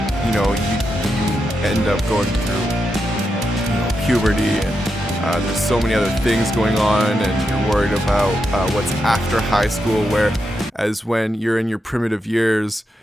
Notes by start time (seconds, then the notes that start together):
Already playing: C4
0.08 F1 F2 C3 F3 G#3 C4 G#4 F5, kick, ride
0.32 F1 F3 G#3 C4, ride
0.45 kick
0.56 F1 F2 C3 F3 G#3, ride
0.60 C4
0.79 F1 G#3 C4 E5, kick, ride
0.83 F3
1.02 F1 F2 C3 F3 G#3 C4 G#5, snare, ride
1.25 D2 F3 G#3 C4, ride
1.49 F1 F2 C3 F3 G#3 C5, ride
1.53 C4
1.64 snare
1.74 F1 G#3 C4, ride
1.78 F3
1.97 A#1 A#2 F3 A#3 C4 A#4 D5, kick, crash
2.02 D4
2.21 A#1 F3 A#3 D4, ride
2.35 kick
2.45 A#1 A#2 F3 A#3 D4 F5, ride
2.69 A#1 F3 A#3 D4, ride
2.93 A#1 A#2 F3 A#3 G5, snare, ride
2.97 D4
3.17 G2 F3 A#3 D4, ride
3.41 A#1 A#2 F3 A#3 D4, ride
3.56 snare
3.65 A#1 F3 A#3 D4, ride
3.70 F5
3.89 G1 G2 D3 G3 A#3 D4 E5 G5, kick, ride
4.13 G1 A#3 D4, ride
4.17 G3
4.26 kick
4.35 G1 G2 D3 G3 A#3 D4, ride
4.59 G1 A#3 D4, kick, ride
4.63 G3 D5
4.84 G1 G2 D3 G3 A#3 D4, snare, ride
4.89 G5
5.09 F2 G3 A#3 D4, ride
5.33 G1 G2 D3 G3 A#3 D5, ride
5.37 D4
5.47 snare
5.57 G1 G3 A#3 D4, ride
5.80 C2 C3 G3 A#3 C4 E4 A#4 E5, kick, ride
6.04 C2 G3 A#3 E4, ride
6.17 kick
6.28 C2 C3 G3 A#3 C4 E4 G5, ride
6.53 C2 G3 A#3 E4 F5, ride
6.76 C2 C3 G3 A#3 C4 E4 E5, snare, ride
6.99 A#2 A#3 E4 A5, ride
7.04 G3
7.24 C2 C3 G3 A#3 E4 G5, ride
7.28 C4
7.38 snare
7.47 C2 A#3 E4, ride
7.52 G3
7.71 F1 F2 C3 F3 G#3 C4 G#4 F5 G#5, kick, ride
7.95 F1 F3 G#3 C4, ride
8.08 kick
8.19 F1 F2 C3 F3 G#3 C4, ride
8.43 F1 F3 G#3 C4, kick, ride
8.66 F1 F2 C3 F3 G#3 C4, snare, ride
8.90 D2 F3 G#3 C4, ride
9.14 F1 F2 C3 F3 G#3 C4, ride
9.28 snare
9.38 F1 F3 G#3 C4, ride
9.63 A#1 A#2 D3 F3 A#3 D4, kick, open hi-hat
9.86 A#1 F3 A#3, open hi-hat
10.10 F1 A#2 D3 F3 A#3 D4, open hi-hat
10.34 A#1 F3 A#3, kick, open hi-hat
10.59 D2 A#2 D3 F3 A#3, snare, open hi-hat
10.63 D4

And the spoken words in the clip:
you know you you end up going through you know puberty and uh, there's so many other things going on and you're worried about uh, what's after high school where as when you're in your primitive years